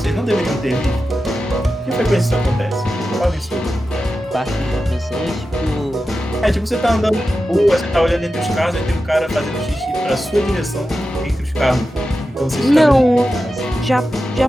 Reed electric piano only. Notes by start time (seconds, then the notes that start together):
0.06 G#4
0.30 F#4 A#4 B4 D#5
0.46 C#5
0.70 F#4 A#4 B4 D#5
0.86 C#5
1.10 F#4 A#4 B4 D#5
1.25 C#5
1.51 F#4 A#4 B4 C#5 D#5
1.65 D#5
1.90 F#4 A#4 B4 D#5 F#5
2.07 D#5
2.31 F#4 A#4 B4 D#5 F#5
2.47 G#5
2.71 F#4 A#4 B4 D#5 F#5 B5
3.11 F#4 A#4 B4 C#5
3.51 F#4 A#4 B4 D#5
3.90 F#4 A#4 B4 D#5
4.31 F#4 A#4 B4 D#5
4.72 F#4 A#4 B4 D#5
5.13 F#4 A#4 B4 D#5
5.52 F#4 A#4 B4 D#5
5.93 F#4 A#4 B4 D#5
6.32 F#4 A#4 B4 D#5
6.73 F#4 A#4 B4 D#5
7.14 F#4 A#4 B4 F#5
7.54 F#4 A#4 B4 D#5
7.94 F#4 A#4 B4 D#5
8.34 F#4 A#4 B4 D#5
8.74 F#4 A#4 B4 C#5
9.14 F#4 A#4 B4 D#5
9.53 F#4 A#4 B4 D#5
9.93 F#4 G4 A#4 C#5
10.33 F#4 G4 A#4 C#5
10.73 F#4 G4 A#4 C#5
11.15 F#4 G4 A#4 C#5
11.55 E4 G#4 B4 D#5
11.95 E4 G#4 B4 D#5
12.35 E4 G#4 B4 C#5
12.76 E4 G#4 B4 D#5
13.16 F#4 A#4 B4 D#5
13.56 F#4 A#4 B4 D#5
13.95 F#4 A#4 B4 D#5
14.37 F#4 A#4 B4 D#5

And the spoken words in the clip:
vocês não deveriam ter visto? Com que frequência isso acontece? Falem sobre. Partes de pessoas, tipo. É, tipo, você tá andando na rua, você tá olhando entre os carros e tem um cara fazendo xixi pra sua direção entre os carros. Então você está vendo. Não, ah, se- já, já